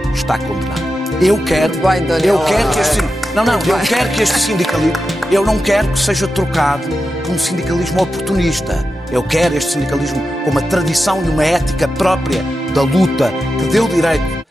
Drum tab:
HH |xxxxxxxx|xxxxxxxx|xxxxxxxx|xxxxxxxx|
SD |--o---o-|--o---o-|--o---o-|--o---o-|
BD |o------o|o------o|o------o|o------o|

HH |xxxxxxxx|
SD |--o---o-|
BD |o------o|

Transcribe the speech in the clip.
está condenado. Eu quero, Muito bem, Daniel. eu quero que este, não, não, Muito eu bem. quero que este sindicalismo, eu não quero que seja trocado por um sindicalismo oportunista. Eu quero este sindicalismo com uma tradição e uma ética própria da luta que deu direito,